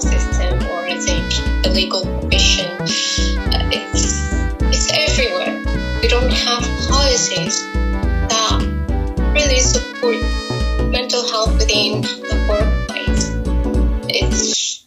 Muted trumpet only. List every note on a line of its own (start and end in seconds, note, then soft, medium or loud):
0.06 0.54 F#4 medium
0.52 0.64 A4 medium
0.62 0.90 C#5 loud
0.90 2.00 B4 loud
2.29 2.34 A4 medium
2.33 2.81 G4 loud
2.80 2.89 B4 medium
2.90 3.39 C#5 loud
3.37 3.48 B4 loud
3.46 4.06 A4 loud
4.05 4.51 G4 medium
4.61 5.10 A4 medium
5.09 5.18 B4 medium
5.19 5.62 C#5 loud
5.66 5.77 C#5 loud
5.76 6.35 B4 loud
6.33 6.61 C#5 medium
6.62 6.91 C#5 loud
6.90 7.46 B4 loud
7.46 8.06 A4 loud
8.04 8.27 G4 medium
8.27 8.35 D#4 medium
8.34 8.90 E4 medium
9.19 9.67 F#4 medium
9.66 9.75 A4 medium
9.76 9.93 B4 loud
9.93 10.05 C#5 loud
10.03 11.17 D#5 loud
12.04 12.12 B4 medium
12.23 12.53 C#5 loud
12.51 12.62 E5 loud
12.61 12.89 D5 loud
12.89 13.42 B4 medium
14.33 14.41 B4 medium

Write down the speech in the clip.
system or let's say the legal profession. Uh, it's it's everywhere. We don't have policies that really support mental health within the workplace. It's